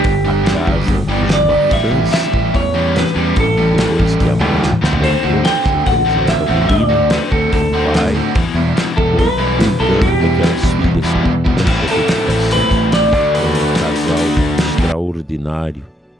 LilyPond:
<<
  \new Staff \with { instrumentName = "Clean electric guitar" } { \time 4/4 \key d \mixolydian \tempo 4 = 145 g'4. r4. d''4 | e''4 e''4 cis''4 b'4 | a'2. r4 | c''4 g''4 fis''4 e''4 |
d''4 b'8 a'8 a'4. r8 | r4. a'8 b'4. a'8 | g'2. r4 | r8 a'4. b'4 d''4 |
b'2 r2 | }
  \new Staff \with { instrumentName = "Overdriven electric guitar" } { \time 4/4 \key d \mixolydian <g b d' g'>8 <g b d' g'>8 r8 <g b d' g'>8 r8 <g b d' g'>8 r8 <g b d' g'>8 | r8 <e g cis' g'>8 r8 <e g cis' g'>8 r8 <e g cis' g'>8 r8 <e g cis' g'>8 | r8 <e g cis' g'>8 r8 <e g cis' g'>8 r8 <e g cis' g'>8 r8 <d a c' fis'>8 | r8 <d a c' fis'>8 r8 <d a c' fis'>8 r8 <d a c' fis'>8 r8 <d a c' fis'>8 |
r8 <d a c' fis'>8 r8 <d a c' fis'>8 r8 <d a c' fis'>8 r8 <d a c' fis'>8 | r8 <e g b e'>8 r8 <e g b e'>8 r8 <e g b e'>8 r8 <e g b e'>8 | r8 <e g b e'>8 r8 <e g b e'>8 r8 <e g b e'>8 r8 <e g b e'>8 | <a, e a c' e'>2.~ <a, e a c' e'>8 <d a d' fis'>8~ |
<d a d' fis'>2.~ <d a d' fis'>8 <e, b, e g b g'>8 | }
  \new Staff \with { instrumentName = "Overdriven electric guitar" } { \clef bass \time 4/4 \key d \mixolydian <g, d>8 <g, d>8 <g, d g>8 <g, d>8 <g, d>8 <g, d g>8 <g, d>8 <g, d>8 | <a, e g>8 <a, e>8 <a, e g>8 <a, e>8 <a, e>8 <a, e g>8 <a, e>8 <a, e g>8 | <a, e>8 <a, e>8 <a, e g>8 <a, e>8 <a, e>8 <a, e g>8 <a, e>8 <d a c'>8 | <d a c'>8 <d a>8 <d a c'>8 <d a>8 <d a>8 <d a c'>8 <d a>8 <d a c'>8 |
<d a>8 <d a>8 <d a c'>8 <d a>8 <d a>8 <d a c'>8 <d a>8 <d a>8 | <e, b, e>8 <e, b,>8 <e, b, e>8 <e, b,>8 <e, b,>8 <e, b, e>8 <e, b,>8 <e, b, e>8 | <e, b,>8 <e, b,>8 <e, b, e>8 <e, b,>8 <e, b,>8 <e, b, e>8 <e, b,>8 <e, b,>8 | <a, e a c' e'>4. <a, e a c' e'>2 <d a d' fis'>8~ |
<d a d' fis'>4 <d a d' fis'>2~ <d a d' fis'>8 <e, b, e g b g'>8 | }
  \new Staff \with { instrumentName = "Fingered electric bass" } { \clef bass \time 4/4 \key d \mixolydian g,,4. g,,8 g,,8 g,,4. | a,,16 r16 a,,8 r8 a,,8 e,4. e,8 | a,,4. a,,8 a,,8 cis,4 d,8~ | d,8 d,8 r8 d,8 a,,4. a,,8 |
d,4. d,8 d,8 d,4. | e,16 r16 e,8 r8 e,8 b,,4. b,,8 | e,4. e,8 e,8 e,4. | a,,8 r4 a,,4 a,,4 d,8~ |
d,4. r4 d,4 e,8 | }
  \new DrumStaff \with { instrumentName = "Drums" } \drummode { \time 4/4 <hho bd>4 <hho sn>8 bd8 <hho bd>4 <hho sn>4 | <hho bd>4 <hho sn>8 bd8 <hho bd>4 <hho sn>16 sn8. | <hho bd>4 <hho sn>8 bd8 <hho bd>4 sn16 toml16 sn16 tomfh16 | hho4 <hho sn>8 bd8 <hho bd>4 <hho sn>4 |
<hho bd>4 <hho sn>8 bd8 <hho bd>4 <hho sn>16 sn8. | <hho bd>4 <hho sn>8 bd8 <hho bd>4 <hho sn>4 | <hho bd>4 <hho sn>8 bd8 bd16 bd8 bd16 bd8 bd16 sn16 | <cymc bd>8 hho8 <hho sn>8 hho8 hho8 <hho bd>8 <hho sn>8 <hho bd>8 |
hho8 hho8 <hho sn>8 hho16 sn16 hho8 <hho bd>8 <hho sn>8 <hho bd>8 | }
>>